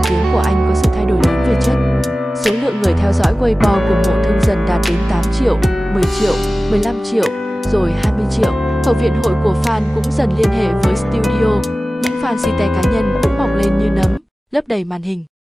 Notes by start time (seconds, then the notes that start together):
Already playing: D2 D3 C4 F#4 E5
0.03 A4, clap, closed hi-hat
0.24 F#4
0.44 closed hi-hat
0.84 B1, kick, closed hi-hat
1.20 C3 B3, kick, closed hi-hat
1.24 C2 E4 D5
1.64 closed hi-hat
2.04 E2, closed hi-hat
2.44 clap, closed hi-hat
2.84 E2, closed hi-hat
3.24 G1, kick, closed hi-hat
3.60 A1 A2 A3, kick, closed hi-hat
3.65 G3 C5
3.74 C#5
4.04 closed hi-hat
4.43 A1, kick, closed hi-hat
4.83 clap, closed hi-hat
5.23 closed hi-hat
5.62 F#1 F#3 F#4, kick, closed hi-hat
6.02 E1 G3 D4 F#4 G4, kick, closed hi-hat, crash
6.44 closed hi-hat
6.83 G1, closed hi-hat
7.22 B3 B4, finger snap, closed hi-hat
7.63 G1, closed hi-hat
8.03 C2, kick, closed hi-hat
8.43 D2 F#3 C4 E4 C5, kick, closed hi-hat
8.84 closed hi-hat
9.24 D2, closed hi-hat
9.64 finger snap, closed hi-hat
10.04 closed hi-hat
10.43 B1 G3 G4, kick, closed hi-hat
10.83 C2 E3 A3 B3 D4 A4, kick, closed hi-hat
11.24 B3 B4, closed hi-hat
11.64 E2, closed hi-hat
12.04 B3 B4, finger snap, closed hi-hat
12.43 E2 C4 C5, closed hi-hat
12.83 G1 B3 B4, kick, closed hi-hat
13.15 C5
13.23 A1 G3 B3 C#4 C#5, kick, closed hi-hat
13.63 closed hi-hat
14.03 A1, kick, closed hi-hat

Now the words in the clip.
tiếng của anh có sự thay đổi lớn về chất số lượng người theo dõi Weibo của mộ thương dần đạt đến 8 triệu, 10 triệu, 15 triệu, rồi 20 triệu. Hậu viện hội của fan cũng dần liên hệ với studio, những fan site cá nhân cũng mọc lên như nấm, lấp đầy màn hình.